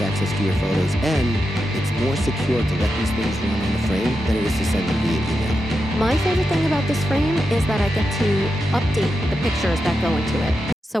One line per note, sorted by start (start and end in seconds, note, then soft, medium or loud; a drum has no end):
0.00 1.12 G2 medium
0.00 1.13 D3 medium
0.00 1.13 G3 medium
0.00 1.13 A#3 medium
0.00 1.15 D4 medium
0.00 1.14 G4 medium
0.09 0.24 G1 loud
0.09 0.29 G2 medium
0.09 0.29 D3 medium
0.23 snare soft
0.30 0.59 G1 loud
0.30 0.50 G2 medium
0.30 0.50 D3 medium
0.30 open hi-hat medium
0.51 0.70 G2 medium
0.51 0.70 D3 medium
0.51 kick medium
0.72 1.00 G1 medium
0.72 0.91 G2 medium
0.72 0.91 D3 medium
0.72 snare loud
0.72 open hi-hat medium
0.92 1.11 G2 medium
0.92 1.12 D3 medium
0.92 kick medium
1.13 1.43 G1 loud
1.13 2.78 G2 medium
1.13 1.32 G2 medium
1.13 2.79 D3 medium
1.13 1.33 D3 medium
1.13 2.79 G3 medium
1.13 2.79 A#3 medium
1.13 4.65 D4 medium
1.13 2.80 G4 loud
1.13 kick loud
1.13 open hi-hat medium
1.35 1.54 G2 medium
1.35 1.54 D3 medium
1.35 kick medium
1.54 1.69 G1 loud
1.54 1.75 G2 medium
1.54 1.75 D3 medium
1.54 snare loud
1.54 open hi-hat medium
1.76 1.90 G1 loud
1.76 1.95 G2 medium
1.76 1.95 D3 medium
1.97 2.11 G1 loud
1.97 2.16 G2 medium
1.97 2.16 D3 medium
1.97 open hi-hat medium
2.17 2.32 G1 medium
2.17 2.36 G2 medium
2.17 2.37 D3 medium
2.17 kick medium
2.38 2.53 G1 medium
2.38 2.57 G2 medium
2.38 2.57 D3 medium
2.38 snare loud
2.38 open hi-hat medium
2.59 2.73 G1 medium
2.59 2.78 G2 medium
2.59 2.78 D3 medium
2.59 kick medium
2.79 2.94 D1 loud
2.79 2.99 D2 medium
2.79 4.44 D2 medium
2.79 2.99 A2 medium
2.79 4.44 A2 medium
2.79 3.00 D3 loud
2.79 4.45 D3 loud
2.79 4.46 A3 loud
2.79 4.46 F4 medium
2.79 kick loud
2.79 open hi-hat medium
3.00 3.15 D1 medium
3.00 3.19 D2 medium
3.00 3.19 A2 medium
3.00 kick medium
3.21 3.36 D1 loud
3.21 3.40 D2 medium
3.21 3.40 A2 medium
3.21 snare loud
3.21 open hi-hat medium
3.41 3.56 D1 medium
3.41 3.60 D2 medium
3.41 3.61 A2 medium
3.62 3.91 D1 medium
3.62 3.82 D2 medium
3.62 3.82 A2 medium
3.62 open hi-hat medium
3.83 4.02 D2 medium
3.83 4.02 A2 medium
3.83 kick medium
4.04 4.33 D1 medium
4.04 4.23 D2 medium
4.04 4.23 A2 medium
4.04 snare loud
4.04 open hi-hat medium
4.24 4.43 D2 medium
4.24 4.44 A2 medium
4.24 kick medium
4.44 4.74 D1 loud
4.44 4.63 D2 medium
4.44 6.10 D2 medium
4.44 4.64 A2 medium
4.44 6.11 A2 medium
4.44 6.10 D3 medium
4.44 6.11 A3 medium
4.44 6.12 F4 medium
4.44 kick loud
4.44 open hi-hat medium
4.64 4.84 D2 medium
4.64 4.84 A2 medium
4.64 kick medium
4.86 5.01 D1 medium
4.86 5.05 D2 medium
4.86 5.05 A2 medium
4.86 snare loud
4.86 open hi-hat medium
5.06 5.22 D1 loud
5.06 5.26 D2 medium
5.06 5.26 A2 medium
5.20 snare soft
5.27 5.43 D1 loud
5.27 5.46 D2 medium
5.27 5.47 A2 medium
5.27 open hi-hat medium
5.48 5.64 D1 medium
5.48 5.67 D2 medium
5.48 5.68 A2 medium
5.48 kick medium
5.70 5.84 D1 medium
5.70 5.89 D2 medium
5.70 5.89 A2 medium
5.70 snare loud
5.70 open hi-hat medium
5.91 6.05 D1 medium
5.91 6.10 D2 medium
5.91 6.10 A2 medium
5.91 snare medium
6.01 floor tom medium
6.11 6.26 G1 loud
6.11 7.75 G2 medium
6.11 6.30 G2 medium
6.11 7.76 D3 medium
6.11 6.30 D3 loud
6.11 6.31 G3 loud
6.11 7.77 G3 medium
6.11 7.77 A#3 medium
6.11 7.79 D4 medium
6.11 7.77 G4 medium
6.11 kick loud
6.11 crash medium
6.31 6.47 G1 loud
6.31 6.51 G2 medium
6.31 6.51 D3 medium
6.31 kick medium
6.52 6.67 G1 loud
6.52 6.71 G2 medium
6.52 6.72 D3 medium
6.52 snare loud
6.52 open hi-hat medium
6.72 6.88 G1 medium
6.72 6.92 G2 medium
6.72 6.92 D3 medium
6.93 7.22 G1 loud
6.93 7.13 G2 medium
6.93 7.13 D3 medium
6.93 open hi-hat medium
7.14 7.33 G2 medium
7.14 7.33 D3 medium
7.14 kick medium
7.34 7.65 G1 medium
7.34 7.53 G2 medium
7.34 7.54 D3 medium
7.34 snare loud
7.34 open hi-hat medium
7.54 7.74 G2 medium
7.54 7.75 D3 medium
7.54 kick medium
7.76 8.06 G1 loud
7.76 7.96 G2 medium
7.76 9.42 G2 medium
7.76 7.96 D3 medium
7.76 9.42 D3 medium
7.76 9.42 G3 medium
7.76 9.43 A#3 medium
7.76 10.72 D4 loud
7.76 9.43 G4 loud
7.76 kick loud
7.76 open hi-hat medium
7.98 8.17 G2 medium
7.98 8.17 D3 medium
7.98 kick medium
8.19 8.33 G1 medium
8.19 8.38 G2 medium
8.19 8.38 D3 medium
8.19 snare loud
8.19 open hi-hat medium
8.39 8.54 G1 loud
8.39 8.58 G2 medium
8.39 8.59 D3 medium
8.52 snare soft
8.60 8.74 G1 medium
8.60 8.80 G2 medium
8.60 8.80 D3 medium
8.60 open hi-hat medium
8.81 8.96 G1 loud
8.81 9.00 G2 medium
8.81 9.00 D3 medium
8.81 kick loud
9.02 9.16 G1 medium
9.02 9.21 G2 medium
9.02 9.21 D3 medium
9.02 snare loud
9.02 open hi-hat medium
9.22 9.37 C2 loud
9.22 9.42 G2 medium
9.22 9.41 D3 medium
9.22 kick medium
9.42 9.58 D1 loud
9.42 9.62 D2 loud
9.42 10.72 D2 medium
9.42 9.62 A2 loud
9.42 10.72 A2 loud
9.42 10.72 D3 loud
9.42 9.63 D3 loud
9.42 10.72 A3 loud
9.42 10.72 F4 loud
9.42 kick loud
9.42 open hi-hat medium
9.63 9.78 D1 loud
9.63 9.83 D2 medium
9.63 9.83 A2 medium
9.63 kick medium
9.84 9.99 D1 loud
9.84 10.03 D2 medium
9.84 10.03 A2 loud
9.84 snare loud
9.84 open hi-hat medium
10.04 10.20 D1 loud
10.04 10.24 D2 medium
10.04 10.24 A2 medium
10.26 10.55 D1 loud
10.26 10.45 D2 medium
10.26 10.45 A2 medium
10.26 open hi-hat medium
10.47 10.65 D2 medium
10.47 10.66 A2 loud
10.47 kick medium
10.67 10.72 D1 medium
10.67 10.72 D2 medium
10.67 10.72 A2 medium
10.67 snare loud
10.67 open hi-hat medium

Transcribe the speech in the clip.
access to your photos. And it's more secure to let these things run on the frame than it is to send them via email. My favorite thing about this frame is that I get to update the pictures that go into it. So